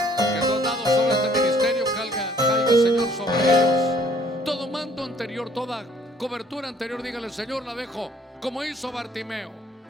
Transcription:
harpsichord
Already playing: F4
0.18 G#2 F5
0.41 C4 C5
0.64 G#4
0.85 C3 F5
1.10 G#3 C5
1.34 C4 G#4
1.60 C5
1.86 G#4
2.12 G4
2.38 C3 E5
2.66 A#3 A#4
2.98 G4
3.27 F2
3.33 C3
3.37 G#3
3.42 C4
3.48 F4
3.53 G#4

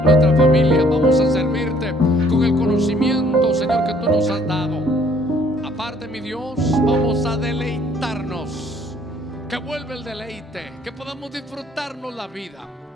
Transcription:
grand piano
Already playing: D#2 C3 D#3 C4 C5 F5
0.05 D#2 C5 D#5
0.38 C3 C5
0.70 D#3 A#4
1.03 C4 C5
2.00 F2
2.33 C3
2.65 G#3
3.00 C4
3.34 C5
3.69 F5
4.07 G#2 C5 D#5
4.45 D#3
4.86 C4
5.29 D#4
6.57 G#1
6.63 D#2
6.70 D#3 G#5
6.76 C4
6.83 G#4
6.90 C5

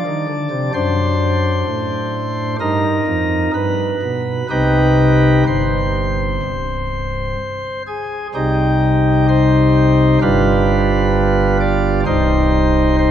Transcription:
pipe organ
Already playing: D4 D5
0.07 D#3
0.29 D3
0.51 C3
0.74 F#2 D4 C5
1.66 A2
2.60 G2 D#4 A#4
3.07 F2
3.54 G2 B4
4.02 B2
4.50 C2 C3 D#4 G4 B4
5.47 G1 G2 C5
6.43 C1 C2
7.87 G#4
8.34 C2 C3 G3 D#4 G4
9.28 C5
10.21 G1 G2 G3 D4 F4 B4
11.60 D5
12.06 C1 C2 G3 D#4 C5
12.98 C5

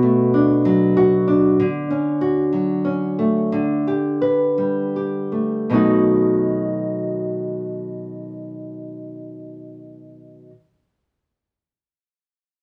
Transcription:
nylon-string guitar
Already playing: B2 F#4
0.03 A3
0.34 D4
0.65 F#3
0.97 F#4
1.28 D4
1.60 D3
1.90 C#4
2.21 F#4
2.53 F#3
2.85 C#4
3.19 A3
3.52 D3
3.87 G4
4.22 B4
4.58 G3
4.96 G4
5.32 A3
5.70 B2 D#3 F#3 A3
5.74 D#4 F#4

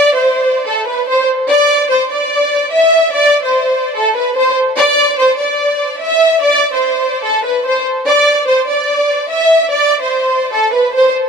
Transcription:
violin section
Already playing: D5
0.15 C5
0.67 A4
0.87 B4
1.08 C5
1.49 D5
1.90 C5
2.11 D5
2.72 E5
3.13 D5
3.44 C5
3.96 A4
4.16 B4
4.37 C5
4.78 D5
5.19 C5
5.39 D5
6.01 E5
6.42 D5
6.73 C5
7.24 A4
7.45 B4
7.65 C5
8.06 D5
8.47 C5
8.68 D5
9.30 E5
9.71 D5
10.01 C5
10.53 A4
10.73 B4
10.94 C5

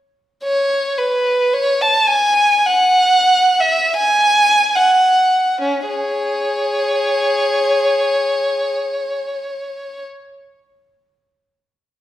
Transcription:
violin
0.44 C#5
0.98 B4
1.53 C#5
1.81 A5
2.07 G#5
2.66 F#5
3.60 E5
3.93 G#5
4.76 F#5
5.61 C#4
5.87 G#4 C#5

